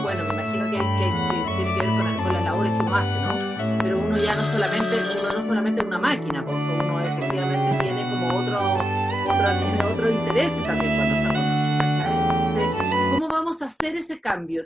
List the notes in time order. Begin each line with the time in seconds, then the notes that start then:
Already playing: F#5
0.05 G2 A3 A4 C#5 E6
0.09 G2 E5
0.42 A2
0.77 G2 G5 B5
1.13 E2 F#5
1.44 A3 A4 D5 E5 C#6
1.48 F#2
1.65 D6
1.82 A2 B5
2.01 C#6
2.13 C4 A4 D5
2.17 F#2 D5 A5
2.53 A2 C5
2.84 B3 G4 D5 F#5
2.88 G2 B4
3.23 G3 D5
3.54 C#4 G4 A4
3.59 A2 C#5 E5
3.95 E2
4.27 D4 F#4 A4
4.32 D3 D5 E5
4.67 F#3
5.04 G3 D5
5.41 A3
5.77 F#3
6.13 E3
6.45 D3 A3 D4 F#4 D5
6.49 D3
7.01 F#4 F#5
7.19 C#3 E4 E5
7.37 F#4 F#5
7.54 G4 G5
7.70 E4 E5
7.86 B3 D4 F#4
7.90 B2 F#5
8.56 G2 B3 D4 G4 G5
8.60 G2
8.75 A4 A5
9.11 B4 B5
9.28 F#2 G4 G5
9.46 F#4 F#5
9.62 D4 D5
9.80 E4 E5
9.96 E2 D4 D5
10.62 D2 A3 D4 F#4 E5
10.66 D2 E4
11.35 D3 F#4 F#5
12.02 E2 A3 C#4 G4 A4 G5
12.07 E2
12.57 B4 B5
12.71 A3 D4 F#4 A4 A5
12.75 F#2
12.91 B4 B5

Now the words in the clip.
Bueno, me imagino que, hay, que, tiene que ver con, las labores que uno hace, ¿no? Pero uno ya no solamente, uno no solamente es una máquina, pues uno efectivamente tiene como otro, otro tiene otros intereses también cuando está con otro, ¿cachai? Entonces, ¿cómo vamos a hacer ese cambio?